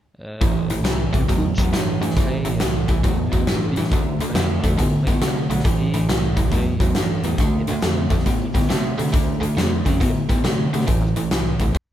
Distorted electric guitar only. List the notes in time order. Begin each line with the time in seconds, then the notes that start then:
0.41 A2 E3
0.70 A2 E3
0.84 A2 E3
1.13 A2 E3
1.28 A2 F#3
1.58 A2 F#3
1.73 A2 E3
2.01 A2 E3
2.17 A2 E3
2.45 A2 E3
2.61 A2 E3
2.89 A2 E3
3.04 A2 F#3
3.32 A2 F#3
3.48 A2 E3
3.77 A2 E3
3.93 D3 A3
4.21 D3 A3
4.35 D3 A3
4.64 D3 A3
4.78 D3 B3
5.07 D3 B3
5.22 D3 A3
5.50 D3 A3
5.65 A2 E3
5.94 A2 E3
6.09 A2 E3
6.37 A2 E3
6.52 A2 F#3
6.80 A2 F#3
6.96 A2 E3
7.24 A2 E3
7.40 D3 A3
7.68 D3 A3
7.83 D3 A3
8.10 D3 A3
8.26 D3 B3
8.55 D3 B3
8.69 D3 A3
8.98 D3 A3
9.13 D3 A3
9.41 D3 A3
9.57 D3 A3
9.86 D3 A3
10.01 D3 B3
10.30 D3 B3
10.44 D3 A3
10.73 D3 A3
10.87 A2 E3
11.17 A2 E3
11.32 A2 E3
11.61 A2 E3